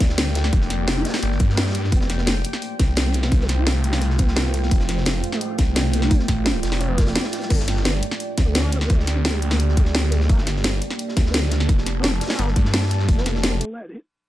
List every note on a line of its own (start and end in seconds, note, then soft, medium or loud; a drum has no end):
0.00 0.51 D2 loud
0.00 1.88 A#3 medium
0.00 1.88 G4 medium
0.00 1.88 D5 medium
0.00 7.46 G5 medium
0.00 kick loud
0.00 snare soft
0.00 closed hi-hat medium
0.09 snare medium
0.18 snare loud
0.18 snare soft
0.18 closed hi-hat medium
0.27 snare soft
0.35 snare loud
0.35 closed hi-hat medium
0.44 snare medium
0.53 1.04 F1 loud
0.53 kick loud
0.53 closed hi-hat medium
0.61 snare soft
0.70 snare soft
0.70 closed hi-hat medium
0.87 snare loud
0.87 closed hi-hat medium
1.05 snare medium
1.05 closed hi-hat medium
1.09 snare loud
1.09 closed hi-hat medium
1.13 snare medium
1.13 snare soft
1.13 snare medium
1.13 closed hi-hat medium
1.18 snare medium
1.18 closed hi-hat medium
1.22 1.39 G1 loud
1.22 closed hi-hat medium
1.32 snare soft
1.39 1.91 G2 loud
1.39 kick loud
1.39 closed hi-hat medium
1.50 snare medium
1.57 snare medium
1.57 snare loud
1.57 closed hi-hat medium
1.66 snare medium
1.66 closed hi-hat medium
1.71 snare medium
1.71 closed hi-hat medium
1.74 snare soft
1.74 closed hi-hat medium
1.84 snare medium
1.92 2.43 F1 loud
1.92 7.46 A3 medium
1.92 7.46 F4 medium
1.92 4.69 C5 medium
1.92 kick loud
1.92 closed hi-hat medium
1.92 closed hi-hat loud
2.01 snare medium
2.09 snare soft
2.09 closed hi-hat medium
2.18 snare medium
2.27 snare loud
2.27 closed hi-hat medium
2.44 closed hi-hat medium
2.53 snare medium
2.62 closed hi-hat medium
2.62 closed hi-hat loud
2.79 3.30 C2 loud
2.79 kick loud
2.79 snare soft
2.79 closed hi-hat medium
2.96 snare loud
2.96 closed hi-hat medium
3.13 closed hi-hat medium
3.23 snare medium
3.32 4.18 C2 loud
3.32 kick loud
3.32 closed hi-hat medium
3.41 snare soft
3.48 snare soft
3.48 closed hi-hat medium
3.66 snare loud
3.66 closed hi-hat medium
3.84 closed hi-hat medium
3.93 snare soft
3.93 snare medium
3.93 closed hi-hat soft
4.02 closed hi-hat medium
4.10 snare soft
4.18 4.70 C2 loud
4.18 kick loud
4.18 closed hi-hat medium
4.28 snare medium
4.36 snare loud
4.36 closed hi-hat medium
4.45 snare soft
4.54 snare soft
4.54 closed hi-hat medium
4.63 snare medium
4.71 5.22 F1 loud
4.71 13.05 D5 medium
4.71 kick loud
4.71 closed hi-hat loud
4.71 closed hi-hat medium
4.80 snare medium
4.88 snare soft
4.88 closed hi-hat medium
4.97 snare soft
5.05 snare loud
5.05 closed hi-hat medium
5.24 closed hi-hat loud
5.24 closed hi-hat medium
5.32 snare medium
5.41 closed hi-hat medium
5.58 6.09 C2 loud
5.58 kick loud
5.58 snare soft
5.58 closed hi-hat medium
5.76 snare loud
5.76 closed hi-hat medium
5.93 closed hi-hat loud
5.93 closed hi-hat medium
6.02 snare medium
6.11 kick loud
6.11 closed hi-hat medium
6.11 closed hi-hat loud
6.19 snare soft
6.28 6.62 A1 loud
6.28 kick medium
6.28 snare soft
6.28 closed hi-hat loud
6.28 closed hi-hat medium
6.46 snare loud
6.46 closed hi-hat medium
6.63 7.16 F1 loud
6.63 snare loud
6.63 closed hi-hat loud
6.63 closed hi-hat medium
6.72 snare soft
6.72 snare medium
6.81 closed hi-hat medium
6.98 kick loud
6.98 snare loud
6.98 closed hi-hat medium
6.98 closed hi-hat loud
7.07 snare loud
7.07 closed hi-hat medium
7.16 snare loud
7.16 closed hi-hat medium
7.24 snare loud
7.24 closed hi-hat medium
7.32 snare loud
7.32 closed hi-hat medium
7.32 closed hi-hat loud
7.41 snare loud
7.41 closed hi-hat medium
7.50 8.01 G1 loud
7.50 13.05 A#3 medium
7.50 13.05 G4 medium
7.50 10.27 G5 medium
7.50 kick loud
7.50 closed hi-hat medium
7.50 crash medium
7.60 snare medium
7.68 snare soft
7.68 snare medium
7.68 closed hi-hat medium
7.77 snare soft
7.85 snare loud
7.85 closed hi-hat loud
7.85 closed hi-hat medium
8.03 closed hi-hat medium
8.03 closed hi-hat loud
8.11 snare medium
8.20 closed hi-hat medium
8.38 8.89 D2 loud
8.38 kick loud
8.38 snare soft
8.38 closed hi-hat medium
8.55 snare loud
8.55 closed hi-hat medium
8.72 closed hi-hat loud
8.72 closed hi-hat medium
8.81 snare medium
8.90 9.76 D2 loud
8.90 kick loud
8.90 closed hi-hat loud
8.90 closed hi-hat medium
9.00 snare soft
9.07 snare medium
9.07 closed hi-hat medium
9.25 snare loud
9.25 closed hi-hat medium
9.42 closed hi-hat medium
9.50 snare soft
9.50 snare medium
9.50 closed hi-hat soft
9.60 closed hi-hat medium
9.69 snare soft
9.77 10.28 D2 loud
9.77 kick loud
9.77 closed hi-hat medium
9.85 snare medium
9.94 snare loud
9.94 closed hi-hat medium
10.03 snare soft
10.12 snare soft
10.12 closed hi-hat medium
10.21 snare medium
10.29 10.80 G1 loud
10.29 13.06 A5 medium
10.29 kick loud
10.29 closed hi-hat medium
10.38 snare medium
10.47 snare soft
10.47 closed hi-hat medium
10.56 snare soft
10.64 snare loud
10.64 closed hi-hat loud
10.64 closed hi-hat medium
10.82 closed hi-hat medium
10.90 snare medium
10.99 closed hi-hat medium
11.09 snare soft
11.17 11.68 D2 loud
11.17 kick loud
11.17 snare soft
11.17 closed hi-hat medium
11.26 snare soft
11.34 snare loud
11.34 closed hi-hat medium
11.42 snare soft
11.51 snare loud
11.51 closed hi-hat medium
11.60 snare medium
11.69 12.20 F1 loud
11.69 kick loud
11.69 closed hi-hat medium
11.78 snare soft
11.86 snare soft
11.86 closed hi-hat medium
12.03 snare loud
12.03 closed hi-hat loud
12.03 closed hi-hat medium
12.21 snare medium
12.21 closed hi-hat medium
12.25 snare medium
12.25 closed hi-hat medium
12.30 snare soft
12.30 snare medium
12.30 closed hi-hat medium
12.35 snare medium
12.35 closed hi-hat medium
12.39 12.55 G1 loud
12.39 closed hi-hat medium
12.47 snare soft
12.56 13.07 G2 loud
12.56 kick loud
12.56 closed hi-hat medium
12.65 snare medium
12.74 snare loud
12.74 snare medium
12.74 closed hi-hat medium
12.82 snare loud
12.82 closed hi-hat medium
12.87 snare medium
12.87 closed hi-hat medium
12.90 snare soft
12.90 closed hi-hat medium
12.99 snare soft
13.09 13.59 F1 loud
13.09 13.65 A3 medium
13.09 13.65 F4 medium
13.09 13.65 C5 medium
13.09 13.65 G5 medium
13.09 kick loud
13.09 closed hi-hat medium
13.18 snare medium
13.26 snare soft
13.26 closed hi-hat medium
13.35 snare soft
13.43 snare loud
13.43 closed hi-hat medium
13.61 closed hi-hat medium